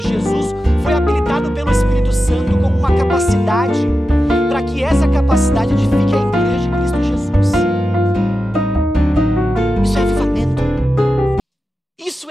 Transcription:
0.04 G1 G2 F3 A#3 D4
0.26 G4
0.64 D2 F3 A#3 D4
0.85 D2 D3 F4
1.07 G#4
1.26 D2 F3 A#3 D4 A#4
1.67 G1 G2 F3 B3 D#4 B4
2.27 D#2 F3 B3 D#4
2.47 D#2 G2
2.87 D#2 F3 B3 D#4 G4
3.10 F4
3.28 G2 G3 A#3 F4 A4
3.50 F4
3.68 A#3 D4 F4 A4
3.88 D2
4.08 D2 D3 D4
4.28 D2 A#3 F4 A4
4.89 C#2 C#3 G3 B3 C#4 F4
5.31 G3 B3 D#4 F4
5.51 G#1 C#4
5.70 G#1 G#2 C#4
5.91 G#1 G3 B3 C#4 F4
6.13 G#4
6.32 F3 A#3 D#4 F4
6.52 C2 C3
6.72 F4
6.93 F3 A#3 D4
7.13 G2
7.34 G2 D4
7.53 G2 F3 A#3 D#4 F4
7.94 F4
8.14 A1 A2 G3 C4 D#4
8.54 G3 C4 D#4
8.74 D#2 D#4
8.95 D2 D3 F#3 C4 D4 D#4
9.14 A1 F#3 C4 D#4
9.36 F#4
9.55 A#3 F4 A4
9.76 G1 G3
9.95 A#3 F4 A4
10.16 D4
10.37 F1
10.57 E1 E3 C4 D4 G#4
10.77 C2
10.97 C4 D4 G#4
11.18 G4

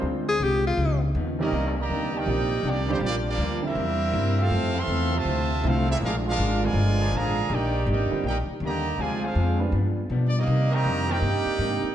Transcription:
Already playing: G#3 D4 F4 C5
0.02 D2 D3 G#3 C4 F4
0.28 G#4
0.40 C2 D3 G#3 C4 F4 G4
0.67 F4
0.77 C#2 C#3 F3 B3 D#4
1.15 D#2 C#3 F3 B3 D#4
1.39 C3 D#3 F3 G3 A#3 C4 C#4 D#4 G4 A#4 D5 D#5
1.52 C2 C3 D#3 A#3 D4
1.76 D#3 G3 A#3
1.81 G4 D5 D#5 A#5
1.89 D2 C3 D#3 A#3
1.93 D4
2.13 D#3 A#3 C4 D4 D#4 G4 A#4
2.17 D#4 A#4 D5 G5
2.26 A#1 C3 D#3 F3 A#3 D#4 G4
2.30 A#3 D4
2.63 C2 C3 D#3 G3 A#3 D4
2.69 A#3 D#4 G4 D5
2.88 D3 D#3 G3 C4 D4 F4 G4
2.93 A#3 D#4 G4 C5
3.00 A#1 G2 F3 A#3 D4
3.05 A#3 D4 F4 G4 D5
3.26 F3 A#3 D4 F4 G4 D5
3.38 D2 G2 F3 A#3 D4
3.62 D3 G3 A#3 C4 E4
3.66 C4 G4 A#4 E5
3.75 E2 C3 G3 A#3 E4
4.12 G2 C3 G3 A#3 E4
4.38 F3 A3 C4 F4 G4 A4
4.43 C4 A4 E5 F5
4.50 F2 F3 A3 C4 E4
4.76 E3 A3 C4 A4 E5 F5 C6
4.88 E2 F3 A3 C4 E4
5.13 C3 F3 A3
5.17 F4 C5 E5 A5
5.25 D2 F3 A3 C4 E4
5.63 C2 D3 F3 G3 A3 C4 E4 F4
5.68 C4 E4 A4 F5
5.87 F3 A3 A#3 C4 D4 E4 G#4
5.91 C4 F4 A4 E5
6.01 A#1 A#2 G#3 D4 F4
6.05 D4 G#4 A#4 F5
6.26 G#3 D4 F4 A#4
6.30 G#4 F5
6.37 G#1 A#2 G#3 D4 F4
6.62 D3 F3 G3 G#3 C4 F4 A#4 D5 G#5
6.74 G1 A#2 G#3 D4
6.79 F4
6.99 F3 A#3 D4 G#4
7.12 A1 A#2 D3 F3 G#3 A#3 D4 F4
7.17 G#4 D5 F5 A#5
7.49 A#1 D#3 A#3 D4 D#4 G4 D5
7.54 D#4 A#4 D5 G5
7.86 G#1 D#3 A#3 D4 D#4 G4
7.92 D#4 A#4 D5 G5
8.11 D3 G3 C4 F4, muted upright bass stroke
8.23 A#1 D#3 A#3 D4 G4 A#4
8.28 D#4 D5 G5
8.47 muted upright bass stroke
8.60 D#2 D3 D#3 G3 A#3 D4 G4
8.65 G4 D5 D#5 A#5
8.98 D2 C3 D3 F3 G#3 C4 D4 F4 G#4 D5
9.02 C5 G#5
9.23 G#3 C4 D4 F4 G#4 C5 F5
9.35 F2 D3 G#3 C4 F4
9.60 G3 B3 D4 F4
9.72 G2 F3 B3 D4
10.10 G2 B2 F3 B3 D4
10.27 D5
10.36 G3 A#3 D#4 G4 D5 D#5
10.47 C3 D#3 A#3 D4
10.70 D#3 G3 A#3 C4 D#4 A#4 D#5
10.74 G4 D5 A#5
10.84 F2 C3 D#3 A#3 D4
11.08 D#3 F3 A#3 C4 D4 D#4 G4 A#4 D5 G5
11.21 G2 C3 D#3 A#3 D4
11.46 muted upright bass stroke
11.59 G#2 C3 D#3 A#3 D4
11.83 muted upright bass stroke

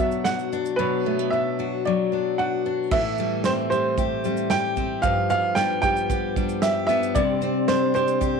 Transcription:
Already playing: B2 F#3 B3 D4 F#4 E5
0.00 B3 D4
0.12 shaker
0.24 D4 F#4 F#5, snare, shaker
0.39 shaker
0.52 B3 D4, shaker
0.66 shaker
0.76 B2 F#3 B4
1.06 A3 B3
1.19 B3
1.30 F#3 D4 E5
1.59 D4 F#4
1.85 F#3 D5
2.12 B3 D4
2.38 D4 F#4 F#5
2.65 B3 D4
2.91 A2 E3 E5, kick, crash
3.18 G3 A3, shaker
3.44 C4 C5, snare, shaker
3.70 G3 G4 C5, shaker
3.98 A3 G4, kick, shaker
4.24 G3 C4, shaker
4.37 shaker
4.50 G4 G5, snare, shaker
4.77 C4, kick, shaker
5.02 G2 F3 F5, kick, shaker
5.30 G3 B3 F5, shaker
5.55 B3 D4 G5, snare, shaker
5.82 G3 G4 G5, kick, shaker
5.96 shaker
6.10 B3 G4, kick, shaker
6.36 G3 D4, kick, shaker
6.49 shaker
6.62 G4 E5, snare, shaker
6.87 B3 D4 E5, snare, shaker
7.03 shaker
7.15 C3 G3 D4 G4 C5 D5, kick, shaker
7.42 C4, shaker
7.68 D4 C5, snare, shaker
7.94 C4 G4 C5, shaker
8.08 shaker
8.21 C4 G4, kick, shaker

